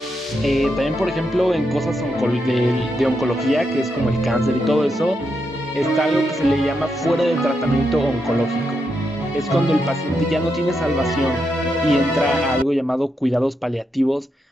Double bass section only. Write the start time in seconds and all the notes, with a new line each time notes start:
0.32 A1
1.54 E1
2.78 A1
4.00 E1
5.23 C#2
6.44 G#1
7.66 C#2
8.89 G#1
10.11 E2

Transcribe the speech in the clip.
Eh, también, por ejemplo, en cosas de, de, oncología, que es como el cáncer y todo eso, está algo que se le llama fuera de tratamiento oncológico. Es cuando el paciente ya no tiene salvación y entra a algo llamado cuidados paliativos,